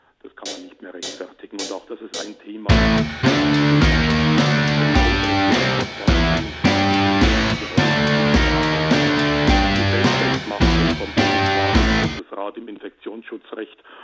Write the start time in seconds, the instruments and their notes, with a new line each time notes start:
0.45 closed hi-hat
1.03 closed hi-hat
1.59 closed hi-hat
2.14 closed hi-hat
2.69 overdriven electric guitar A2 E3 A3, kick, snare, ride
2.98 muted overdriven electric guitar stroke, ride
3.24 overdriven electric guitar D3 A3 D4, snare, ride
3.54 ride
3.81 overdriven electric guitar D#3 A#3 D#4, kick, snare, ride
4.10 ride
4.38 overdriven electric guitar D3 A3 D4, snare, ride
4.67 ride
4.94 overdriven electric guitar G3 D4 G4, kick, snare, ride
5.24 ride
5.51 overdriven electric guitar C3 G3 C4, snare, ride
5.80 muted overdriven electric guitar stroke, ride
6.07 overdriven electric guitar E3 B3 E4, kick, snare, ride
6.36 muted overdriven electric guitar stroke, ride
6.64 overdriven electric guitar G3 D4 G4, snare, ride
6.93 ride
7.21 overdriven electric guitar A2 E3 A3, kick, snare, crash
7.50 muted overdriven electric guitar stroke, ride
7.77 overdriven electric guitar D3 A3 D4, snare, ride
8.07 ride
8.34 overdriven electric guitar D#3 A#3 D#4, kick, snare, ride
8.63 ride
8.91 overdriven electric guitar D3 A3 D4, snare, ride
9.19 ride
9.47 overdriven electric guitar G3 D4 G4, kick, snare, ride
9.76 ride
10.04 overdriven electric guitar C3 G3 C4, snare, ride
10.33 muted overdriven electric guitar stroke, ride
10.61 overdriven electric guitar E3 B3 E4, kick, snare, ride
10.89 muted overdriven electric guitar stroke, ride
11.17 overdriven electric guitar G3 D4 G4, snare, ride
11.46 ride
11.73 overdriven electric guitar A2 E3 A3, kick, snare, crash
12.01 muted overdriven electric guitar stroke, ride